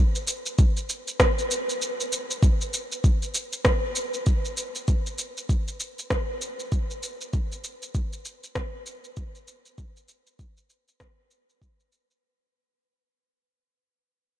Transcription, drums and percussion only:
0.15 shaker
0.28 shaker
0.46 shaker
0.59 kick, shaker
0.77 shaker
0.90 shaker
1.08 shaker
1.20 kick, cross-stick, shaker
1.39 shaker
1.51 shaker
1.70 shaker
1.82 shaker
2.00 shaker
2.12 shaker
2.31 shaker
2.43 kick, shaker
2.61 shaker
2.74 shaker
2.92 shaker
3.04 kick, shaker
3.23 shaker
3.35 shaker
3.53 shaker
3.65 kick, cross-stick, shaker
3.96 shaker
4.14 shaker
4.26 kick, shaker
4.45 shaker
4.57 shaker
4.75 shaker
4.88 kick, shaker
5.07 shaker
5.19 shaker
5.37 shaker
5.49 kick, shaker
5.68 shaker
5.80 shaker
5.99 shaker
6.10 kick, cross-stick, shaker
6.42 shaker
6.60 shaker
6.72 kick, shaker
6.91 shaker
7.03 shaker
7.21 shaker
7.33 kick, shaker
7.52 shaker
7.64 shaker
7.82 shaker
7.95 kick, shaker
8.13 shaker
8.25 shaker
8.44 shaker
8.55 kick, cross-stick, shaker
8.86 shaker
9.04 shaker
9.17 kick, shaker
9.35 shaker
9.48 shaker
9.66 shaker
9.78 kick, shaker
9.97 shaker
10.09 shaker
10.27 shaker
10.39 kick, shaker
10.57 shaker
10.70 shaker
10.88 shaker
11.00 kick, cross-stick, shaker
11.31 shaker
11.50 shaker
11.62 kick, shaker
11.80 shaker
11.92 shaker
12.11 shaker

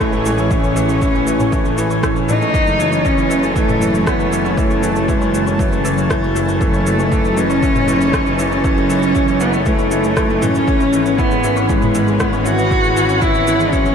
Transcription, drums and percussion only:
0.00 kick, cross-stick, shaker
0.13 shaker
0.26 shaker
0.38 shaker
0.51 kick, shaker
0.64 shaker
0.76 shaker
0.89 shaker
1.02 kick, shaker
1.15 shaker
1.27 shaker
1.40 mid tom, shaker
1.52 kick, shaker
1.65 shaker
1.78 shaker
1.91 shaker
2.03 kick, cross-stick, shaker
2.16 shaker
2.29 mid tom, shaker
2.42 shaker
2.54 kick, shaker
2.67 shaker
2.80 shaker
2.93 shaker
3.05 kick, shaker
3.18 shaker
3.31 shaker
3.43 shaker
3.56 kick, shaker
3.69 mid tom, shaker
3.82 shaker
3.95 shaker
4.07 kick, cross-stick, shaker
4.20 shaker
4.33 shaker
4.45 shaker
4.58 kick, shaker
4.71 shaker
4.83 shaker
4.96 shaker
5.08 kick, shaker
5.22 shaker
5.34 shaker
5.47 shaker
5.59 kick, shaker
5.73 shaker
5.85 shaker
5.98 shaker
6.10 kick, cross-stick, shaker
6.23 shaker
6.36 shaker
6.49 shaker
6.61 kick, shaker
6.74 shaker
6.86 shaker
6.99 shaker
7.12 kick, shaker
7.25 shaker
7.37 shaker
7.50 shaker
7.63 kick, shaker
7.76 mid tom, shaker
7.88 shaker
8.01 shaker
8.13 kick, cross-stick, shaker
8.26 shaker
8.39 shaker
8.52 shaker
8.64 kick, shaker
8.77 shaker
8.90 shaker
9.03 shaker
9.15 kick, shaker
9.28 shaker
9.40 shaker
9.53 shaker
9.66 kick, shaker
9.79 shaker
9.91 shaker
10.04 shaker
10.17 kick, cross-stick, shaker
10.30 shaker
10.42 mid tom, shaker
10.55 shaker
10.68 kick, shaker
10.80 shaker
10.93 shaker
11.06 shaker
11.19 kick, shaker
11.31 shaker
11.44 shaker
11.57 shaker
11.69 kick, shaker
11.82 mid tom, shaker
11.95 shaker
12.08 shaker
12.20 kick, cross-stick, shaker
12.33 shaker
12.46 shaker
12.58 shaker
12.71 kick, shaker
12.84 shaker
12.97 shaker
13.09 shaker
13.22 kick, shaker
13.35 shaker
13.47 shaker
13.60 shaker
13.73 kick, shaker
13.86 shaker

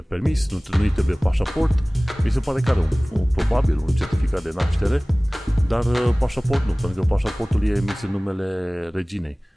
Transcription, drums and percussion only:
0.26 kick, cabasa
0.40 cabasa
0.50 open hi-hat, cabasa
0.64 cabasa
0.74 kick, clap, cabasa
0.89 cabasa
0.98 open hi-hat, cabasa
1.13 cabasa
1.22 kick, cabasa
1.37 cabasa
1.47 clap, open hi-hat, cabasa
1.61 cabasa
1.71 kick, cabasa
1.85 cabasa
1.95 mid tom, open hi-hat, cabasa
2.09 clap, cabasa
2.19 kick, cabasa
2.34 cabasa
2.43 open hi-hat, cabasa
2.57 mid tom, cabasa
2.67 kick, clap, cabasa
2.82 cabasa
2.92 mid tom, open hi-hat, cabasa
3.06 cabasa
3.16 kick, cabasa
3.30 cabasa
3.40 clap, open hi-hat, cabasa
3.55 cabasa
3.64 kick, cabasa
3.79 cabasa
3.88 mid tom, open hi-hat, cabasa
4.02 clap, cabasa
4.13 kick, cabasa
4.27 cabasa
4.37 open hi-hat, cabasa
4.51 cabasa
4.61 kick, clap, cabasa
4.76 cabasa
4.85 open hi-hat, cabasa
5.00 cabasa
5.09 kick, cabasa
5.24 cabasa
5.34 clap, open hi-hat, cabasa
5.48 cabasa
5.58 kick, cabasa
5.72 cabasa
5.82 mid tom, open hi-hat, cabasa
5.96 clap, cabasa
6.06 kick, cabasa
6.21 cabasa
6.30 open hi-hat, cabasa
6.44 mid tom, cabasa
6.54 kick, clap, cabasa
6.69 cabasa
6.79 mid tom, open hi-hat, cabasa
6.93 cabasa
7.03 kick, cabasa
7.18 cabasa
7.27 clap, open hi-hat, cabasa
7.42 cabasa
7.51 kick, cabasa
7.66 cabasa
7.75 mid tom, open hi-hat, cabasa
7.89 clap, cabasa

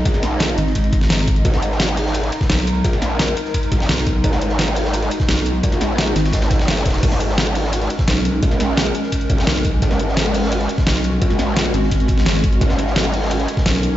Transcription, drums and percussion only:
0.05 kick, closed hi-hat, ride
0.14 snare
0.22 snare, closed hi-hat, ride
0.40 snare, closed hi-hat, ride
0.49 snare
0.58 closed hi-hat, ride
0.66 snare
0.75 kick, closed hi-hat, ride
0.84 closed hi-hat
0.92 kick, closed hi-hat, ride
1.01 snare
1.10 snare, closed hi-hat, ride
1.28 kick, closed hi-hat, ride
1.36 closed hi-hat
1.45 kick, closed hi-hat, ride
1.53 snare
1.62 closed hi-hat, ride
1.72 snare
1.80 snare, closed hi-hat, ride
1.89 snare
1.97 closed hi-hat, open hi-hat
2.06 snare
2.14 closed hi-hat, ride
2.23 closed hi-hat, ride
2.32 closed hi-hat, ride
2.41 kick, snare
2.49 snare, closed hi-hat, ride
2.67 closed hi-hat, ride
2.84 kick, closed hi-hat, ride
2.93 snare
3.02 snare, closed hi-hat, ride
3.19 snare, closed hi-hat, ride
3.28 snare
3.37 closed hi-hat, ride
3.45 snare
3.54 kick, closed hi-hat, ride
3.63 closed hi-hat
3.72 kick, closed hi-hat, ride
3.80 snare
3.89 snare, closed hi-hat, ride
4.07 kick, closed hi-hat, ride
4.24 kick, closed hi-hat, ride
4.33 snare
4.41 closed hi-hat, ride
4.49 snare
4.59 snare, closed hi-hat, ride
4.68 snare
4.76 closed hi-hat, open hi-hat
4.85 snare
4.93 closed hi-hat, ride
5.02 closed hi-hat, ride
5.11 closed hi-hat, ride
5.20 kick, snare
5.28 snare, closed hi-hat, ride
5.46 closed hi-hat, ride
5.63 kick, closed hi-hat, ride
5.72 snare, closed hi-hat
5.81 snare, closed hi-hat, ride
5.98 snare, closed hi-hat, ride
6.07 snare
6.16 snare, closed hi-hat, ride
6.25 snare, ride
6.32 kick, snare, closed hi-hat, ride
6.42 snare, closed hi-hat, ride
6.50 kick, snare, closed hi-hat, ride
6.59 snare
6.68 snare, closed hi-hat, ride
6.77 snare, closed hi-hat
6.86 kick, snare, closed hi-hat, ride
6.89 snare, ride
6.94 snare, closed hi-hat, ride
6.98 snare, ride
7.03 kick, closed hi-hat, crash, ride
7.12 snare
7.20 closed hi-hat, ride
7.30 snare
7.38 snare, closed hi-hat, ride
7.47 snare
7.55 closed hi-hat, open hi-hat
7.64 snare
7.73 closed hi-hat, ride
7.82 closed hi-hat, ride
7.90 closed hi-hat, ride
7.99 kick, snare
8.08 snare, closed hi-hat, ride
8.25 closed hi-hat, ride
8.43 kick, closed hi-hat, ride
8.51 snare
8.60 snare, closed hi-hat, ride
8.77 snare, closed hi-hat, ride
8.86 snare
8.95 closed hi-hat, ride
9.03 snare
9.12 kick, closed hi-hat, ride
9.21 closed hi-hat
9.30 kick, closed hi-hat, ride
9.38 snare
9.47 snare, closed hi-hat, ride
9.65 kick, closed hi-hat, ride
9.82 kick, closed hi-hat, ride
9.91 snare
9.99 closed hi-hat, ride
10.08 snare
10.17 snare, closed hi-hat, ride
10.26 snare
10.34 closed hi-hat, open hi-hat
10.43 snare
10.52 closed hi-hat, ride
10.61 closed hi-hat, ride
10.69 closed hi-hat, ride
10.78 kick, snare
10.86 snare, closed hi-hat, ride
11.04 closed hi-hat, ride
11.22 kick, closed hi-hat, ride
11.30 snare
11.39 snare, closed hi-hat, ride
11.56 snare, closed hi-hat, ride
11.65 snare
11.74 closed hi-hat, ride
11.83 snare
11.91 kick, closed hi-hat, ride
12.00 closed hi-hat
12.08 kick, closed hi-hat, ride
12.18 snare
12.26 snare, closed hi-hat, ride
12.44 kick, closed hi-hat, ride
12.53 closed hi-hat
12.61 kick, closed hi-hat, ride
12.70 snare
12.79 closed hi-hat, ride
12.87 snare
12.96 snare, closed hi-hat, ride
13.05 snare
13.14 closed hi-hat, open hi-hat
13.23 snare
13.31 closed hi-hat, ride
13.40 closed hi-hat, ride
13.48 closed hi-hat, ride
13.57 kick, snare
13.66 snare, closed hi-hat, ride
13.83 closed hi-hat, ride

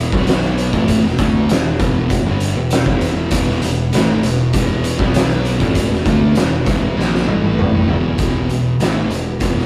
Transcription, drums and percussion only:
0.12 kick, snare
0.27 snare, closed hi-hat
0.43 closed hi-hat
0.58 closed hi-hat
0.73 kick, closed hi-hat
0.88 kick, closed hi-hat
1.06 snare
1.18 kick, closed hi-hat
1.49 snare, closed hi-hat
1.80 kick, closed hi-hat
2.10 kick, closed hi-hat
2.40 closed hi-hat
2.71 snare, closed hi-hat
2.86 kick
3.01 closed hi-hat
3.31 kick, closed hi-hat
3.49 snare
3.62 closed hi-hat
3.93 snare, closed hi-hat
4.23 closed hi-hat
4.53 kick, closed hi-hat
4.84 closed hi-hat
4.99 kick, snare
5.14 snare, closed hi-hat
5.30 closed hi-hat
5.45 closed hi-hat
5.60 kick, closed hi-hat
5.75 kick, closed hi-hat
5.93 snare
6.06 kick, closed hi-hat
6.35 snare, closed hi-hat
6.66 kick, closed hi-hat
6.99 snare
7.15 snare
7.28 high tom
7.43 high tom
7.58 mid tom
7.73 mid tom
7.88 floor tom
8.04 floor tom
8.18 kick, closed hi-hat
8.49 closed hi-hat
8.80 snare, closed hi-hat
9.10 closed hi-hat
9.40 kick, closed hi-hat
9.58 snare

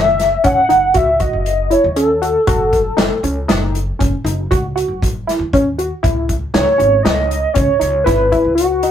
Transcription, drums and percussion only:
0.20 snare, closed hi-hat
0.44 kick, closed hi-hat
0.70 closed hi-hat
0.94 kick, closed hi-hat
1.20 kick, closed hi-hat
1.46 closed hi-hat
1.71 closed hi-hat
1.96 closed hi-hat
2.23 closed hi-hat
2.47 kick, closed hi-hat
2.73 kick, closed hi-hat
2.98 snare, closed hi-hat
3.24 closed hi-hat
3.49 snare, closed hi-hat
3.75 closed hi-hat
4.00 kick, closed hi-hat
4.26 closed hi-hat
4.51 kick, closed hi-hat
4.77 closed hi-hat
5.02 kick, closed hi-hat
5.29 snare, closed hi-hat
5.53 kick, closed hi-hat
5.79 closed hi-hat
6.04 kick, closed hi-hat
6.29 kick, closed hi-hat
6.54 snare, closed hi-hat
6.80 closed hi-hat
7.05 snare, closed hi-hat
7.31 closed hi-hat
7.55 kick, closed hi-hat
7.81 closed hi-hat
8.07 kick, snare, closed hi-hat
8.32 kick, closed hi-hat
8.58 closed hi-hat
8.83 closed hi-hat

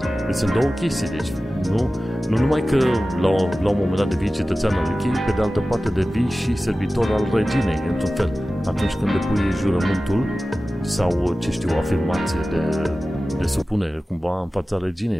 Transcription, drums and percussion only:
0.03 kick, cabasa
0.19 cabasa
0.47 cabasa
0.62 kick, cabasa
0.77 cabasa
1.06 cabasa
1.20 kick, cross-stick, cabasa
1.35 cabasa
1.64 cabasa
1.78 kick, cabasa
1.94 cabasa
2.23 cabasa
2.37 kick, cabasa
2.52 cabasa
2.81 cabasa
2.94 kick, cabasa
3.10 cabasa
3.39 cabasa
3.52 kick, cross-stick, cabasa
3.68 cabasa
3.97 cabasa
4.11 kick, cabasa
4.27 cabasa
4.56 cabasa
4.69 kick, cabasa
4.85 cabasa
5.15 cabasa
5.28 kick, cabasa
5.44 cabasa
5.73 cabasa
5.86 kick, cross-stick, cabasa
6.02 cabasa
6.31 cabasa
6.44 kick, cabasa
6.60 cabasa
6.90 cabasa
7.03 kick, cabasa
7.18 cabasa
7.47 cabasa
7.61 kick, cabasa
7.77 cabasa
8.06 cabasa
8.19 kick, cross-stick, cabasa
8.35 cabasa
8.64 cabasa
8.78 kick, cabasa
8.93 cabasa
9.22 cabasa
9.36 kick, cabasa
9.51 cabasa
9.80 cabasa
9.94 kick, cabasa
10.10 cabasa
10.39 cabasa
10.52 kick, cross-stick, cabasa
10.68 cabasa
10.97 cabasa
11.11 kick, cabasa
11.27 cabasa
11.56 cabasa
11.69 kick, cabasa
11.85 cabasa
12.14 cabasa
12.27 kick, cabasa
12.44 cabasa
12.72 cabasa
12.85 kick, cross-stick, cabasa
13.01 cabasa
13.30 cabasa
13.44 kick, cabasa
13.59 cabasa

